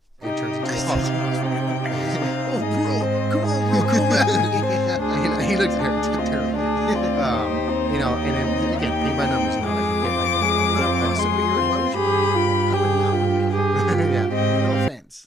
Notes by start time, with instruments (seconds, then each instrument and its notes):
0.23 cello C3, viola D#4, violin G4 D#5
0.63 viola C4, violin D#4 F5
1.03 viola D#4, violin G4
1.43 viola C4, violin D#4 G5
1.81 viola D#4, violin G4 F5
2.21 viola C4, violin D#4
2.60 cello G#2, viola D#4, violin G#4 D#5
3.01 viola C4, violin C5
3.43 viola D#4, violin G#4 G#5
3.84 viola C4, violin C5
4.22 viola D#4, violin G#4
4.62 viola C4, violin C5
5.01 cello D2, viola D4, violin G#4 C5
5.39 viola C4, violin F4 D5
5.79 viola D4, violin G#4
6.18 viola C4, violin F4 D#5
6.56 viola D4, violin G#4 D5
6.93 viola C4, violin F4
7.31 cello D#2, viola D#4, violin G4 C5
7.68 viola C4, violin D#4
8.05 viola D#4, violin G4 D#5
8.43 viola C4, violin D#4
8.81 viola D#4, violin G4 G5
9.21 viola C4, violin D#4
9.63 cello F2, viola G#3, violin G#4 D6
10.02 viola C4, violin F4
10.41 viola G#3, violin G#4
10.79 viola C4, violin F4
11.17 viola G#3, violin G#4 C6
11.57 viola C4, violin F4
11.96 cello G2, viola G4, violin G#4 B5
12.34 viola F4, violin G4
12.73 viola G4, violin G#4 G5
13.12 viola F4, violin G4
13.52 viola G4, violin G#4
13.93 viola F4, violin G4
14.32 cello G#2, viola C4, violin G4 D#5
14.73 violin F5